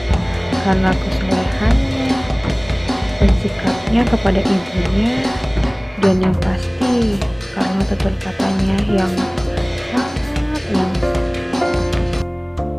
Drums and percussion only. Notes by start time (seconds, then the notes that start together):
0.13 kick, crash
0.34 crash
0.52 snare, tambourine, crash
0.73 kick, crash
0.92 kick, crash
1.12 kick, crash
1.31 snare, tambourine, crash
1.52 crash
1.71 kick, crash
1.91 crash
2.09 snare, tambourine, crash
2.30 kick, crash
2.50 kick, crash
2.70 kick, crash
2.88 snare, tambourine, crash
3.09 crash
3.29 kick, crash
3.48 crash
3.67 snare, tambourine, crash
3.87 kick, crash
4.07 kick, crash
4.27 kick, crash
4.45 snare, tambourine, crash
4.66 crash
4.85 kick, crash
5.06 crash
5.24 snare, tambourine, crash
5.44 kick, crash
5.63 kick, snare
6.03 mid tom, tambourine
6.23 floor tom
6.42 kick, ride, tambourine
6.62 ride, tambourine
6.81 snare, ride, tambourine
6.93 tambourine
7.02 kick, ride, tambourine
7.22 kick, ride
7.41 ride, tambourine
7.60 snare, ride, tambourine
7.71 tambourine
7.80 kick, ride, tambourine
7.91 tambourine
8.00 kick, ride, tambourine
8.20 ride, tambourine
8.39 snare, ride, tambourine
8.49 tambourine
8.59 kick, ride, tambourine
8.78 kick, ride
8.98 ride, tambourine
9.17 snare, ride, tambourine
9.28 tambourine
9.37 kick, ride, tambourine
9.57 kick, tambourine, crash
9.78 ride, tambourine
9.97 snare, ride, tambourine
10.08 tambourine
10.16 kick, ride, tambourine
10.36 kick, ride
10.55 ride, tambourine
10.74 snare, ride, tambourine
10.85 tambourine
10.94 kick, ride, tambourine
11.04 tambourine
11.15 kick, ride, tambourine
11.24 tambourine
11.34 ride
11.53 snare, ride, tambourine
11.65 tambourine
11.74 kick, ride, tambourine
11.86 tambourine
11.92 kick, ride
12.06 tambourine
12.13 kick, ride, tambourine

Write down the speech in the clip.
karena kesolehannya dan sikapnya kepada ibunya dan yang pasti karena tutur katanya yang sangat manis.